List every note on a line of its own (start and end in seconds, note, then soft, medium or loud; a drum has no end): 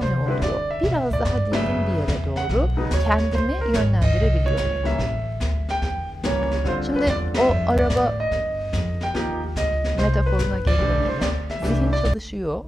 0.00 0.41 C3 medium
0.00 0.27 C5 medium
0.00 brush sweep soft
0.00 kick soft
0.00 snare soft
0.26 0.39 D3 medium
0.26 0.40 G3 medium
0.26 0.40 C4 medium
0.26 0.40 E4 medium
0.30 0.35 B4 medium
0.42 0.82 D3 medium
0.42 0.68 D5 medium
0.42 kick soft
0.42 snare medium
0.42 hi-hat pedal soft
0.71 1.13 E5 medium
0.83 1.23 B2 medium
0.83 brush sweep soft
0.83 kick soft
0.83 snare soft
1.11 1.55 D5 medium
1.11 kick soft
1.25 1.65 G2 medium
1.25 kick soft
1.25 snare medium
1.25 hi-hat pedal medium
1.52 2.05 C#3 medium
1.52 2.05 F#3 medium
1.52 2.05 B3 soft
1.52 2.06 C#4 medium
1.52 2.39 E5 loud
1.52 snare medium
1.52 ride medium
1.66 2.07 F#2 medium
1.66 brush sweep soft
2.08 2.48 E2 medium
2.08 kick soft
2.08 snare medium
2.08 hi-hat pedal medium
2.36 2.75 F#5 medium
2.36 snare soft
2.49 2.90 B1 medium
2.49 brush sweep soft
2.49 kick soft
2.49 snare soft
2.77 2.90 C#3 medium
2.77 2.90 F#3 medium
2.77 2.90 B3 medium
2.77 2.90 D#4 medium
2.91 3.31 D#2 medium
2.91 3.31 C#5 medium
2.91 kick soft
2.91 snare medium
2.91 hi-hat pedal medium
3.18 snare soft
3.32 3.73 C#2 medium
3.32 3.60 C5 medium
3.32 brush sweep soft
3.32 kick soft
3.32 snare soft
3.61 3.75 A#4 medium
3.73 4.14 G#1 medium
3.73 3.82 C#5 medium
3.73 kick soft
3.73 snare soft
3.73 hi-hat pedal medium
4.01 4.46 D#5 medium
4.01 kick medium
4.01 ride medium
4.15 4.56 C2 medium
4.15 brush sweep soft
4.46 4.84 C#5 medium
4.57 4.98 C#2 medium
4.57 kick soft
4.57 snare medium
4.57 hi-hat pedal medium
4.83 4.97 E3 medium
4.83 4.97 G3 soft
4.83 4.98 A#3 soft
4.83 4.98 C#4 medium
4.83 5.71 E5 medium
4.83 snare soft
4.98 5.39 A1 medium
4.98 brush sweep soft
4.98 kick soft
4.98 snare soft
5.40 5.81 D2 medium
5.40 kick soft
5.40 snare medium
5.40 hi-hat pedal soft
5.69 6.08 G5 loud
5.69 snare soft
5.82 6.22 E2 medium
5.82 brush sweep soft
5.82 kick soft
5.82 snare soft
6.23 6.64 C#2 medium
6.23 6.49 E3 medium
6.23 6.49 G3 medium
6.23 6.49 A#3 medium
6.23 6.50 C#4 medium
6.23 6.64 C#5 medium
6.23 kick soft
6.23 snare medium
6.23 hi-hat pedal soft
6.51 snare soft
6.65 6.91 D2 medium
6.65 7.81 D3 medium
6.65 7.82 G3 medium
6.65 7.82 C4 medium
6.65 7.82 F4 medium
6.65 6.74 C5 medium
6.65 brush sweep soft
6.65 kick soft
6.65 snare soft
6.94 7.01 B4 medium
6.94 muted upright bass stroke soft
7.06 7.47 E2 medium
7.06 7.16 D5 medium
7.06 kick soft
7.06 snare medium
7.06 hi-hat pedal soft
7.34 7.75 E5 loud
7.34 snare medium
7.34 ride medium
7.48 7.89 F2 medium
7.48 brush sweep soft
7.76 8.16 D5 medium
7.76 kick soft
7.90 8.30 A2 medium
7.90 kick soft
7.90 snare medium
7.90 hi-hat pedal medium
8.20 9.04 D#5 medium
8.31 8.71 G2 medium
8.31 brush sweep soft
8.31 kick soft
8.31 snare soft
8.73 9.13 F2 medium
8.73 kick soft
8.73 snare medium
8.73 hi-hat pedal medium
9.01 9.41 G5 medium
9.01 snare soft
9.14 9.55 D#2 medium
9.14 9.39 F3 medium
9.14 9.39 A#3 medium
9.14 9.40 D#4 medium
9.14 9.40 G4 medium
9.14 brush sweep soft
9.14 kick soft
9.14 snare soft
9.56 9.96 C#2 medium
9.56 9.99 D#5 medium
9.56 kick soft
9.56 snare medium
9.56 hi-hat pedal medium
9.84 snare soft
9.97 10.38 C2 medium
9.97 10.24 C5 medium
9.97 brush sweep soft
9.97 kick soft
9.97 snare soft
10.26 10.64 B4 medium
10.39 10.79 G1 medium
10.39 kick soft
10.39 snare soft
10.39 hi-hat pedal medium
10.67 11.05 D5 loud
10.67 kick medium
10.67 ride medium
10.78 11.06 B1 medium
10.78 11.04 E3 medium
10.78 11.05 A3 medium
10.78 11.05 D4 medium
10.78 11.05 G4 medium
10.78 brush sweep medium
11.08 11.21 C5 medium
11.08 muted upright bass stroke soft
11.21 11.62 D2 medium
11.21 11.28 D5 medium
11.21 kick soft
11.21 snare medium
11.21 hi-hat pedal medium
11.49 11.93 E5 medium
11.49 snare soft
11.62 12.03 C2 medium
11.62 11.88 E3 medium
11.62 11.88 A3 medium
11.62 11.88 D4 medium
11.62 11.88 G4 medium
11.62 brush sweep soft
11.62 kick soft
11.62 snare soft
11.93 12.14 D5 medium
12.05 12.14 B1 medium
12.05 kick soft
12.05 snare medium
12.05 hi-hat pedal medium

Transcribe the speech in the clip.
ne oluyor? Biraz daha dingin bir yere doğru kendimi yönlendirebiliyor muyum? Şimdi o araba metaforuna geri dönelim. Zihin çalışıyor